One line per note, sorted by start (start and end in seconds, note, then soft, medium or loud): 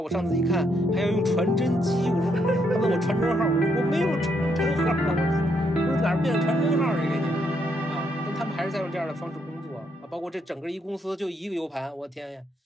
0.11 1.08 F2 medium
0.11 3.20 A2 medium
0.11 3.20 F3 medium
0.11 6.30 G3 medium
0.11 0.28 F4 medium
0.31 1.28 C3 medium
0.31 0.47 E4 medium
0.50 1.27 F3 medium
0.50 0.87 F4 medium
0.70 1.07 G3 medium
0.89 1.06 A4 medium
1.09 2.06 G3 medium
1.09 1.45 A4 medium
1.28 2.05 F3 medium
1.47 1.85 C3 medium
1.47 1.64 G4 medium
1.67 2.64 F2 medium
1.67 1.84 F4 medium
1.86 2.84 C3 medium
1.86 2.03 G4 medium
2.06 2.83 F3 medium
2.06 2.42 A4 medium
2.25 2.63 G3 medium
2.45 2.61 B4 medium
2.64 3.23 G3 medium
2.64 2.81 A4 medium
2.84 3.23 F3 medium
2.84 3.20 G4 medium
3.03 3.23 C3 medium
3.22 4.20 E2 medium
3.22 6.31 E2 medium
3.22 6.31 D3 medium
3.22 3.39 E4 medium
3.42 4.40 D3 medium
3.42 3.59 E4 medium
3.62 4.38 E3 medium
3.62 3.98 G4 medium
3.81 4.19 G3 medium
4.01 4.17 B4 medium
4.20 5.17 G3 medium
4.20 4.57 B4 medium
4.39 5.16 E3 medium
4.59 4.97 D3 medium
4.59 4.76 G4 medium
4.79 5.76 E2 medium
4.79 4.95 E4 medium
4.98 5.95 D3 medium
4.98 5.15 F4 medium
5.17 5.94 E3 medium
5.17 5.72 G4 medium
5.37 5.75 G3 medium
5.76 6.34 G3 medium
5.76 6.31 E4 medium
5.95 6.31 E3 medium
6.15 6.27 D3 medium
6.28 9.93 D3 medium
6.32 9.97 E3 medium
6.32 9.99 E3 medium
6.32 9.99 D4 medium
6.32 7.47 E4 medium
6.32 9.99 G4 medium
6.36 10.01 G3 medium
6.40 10.05 B3 medium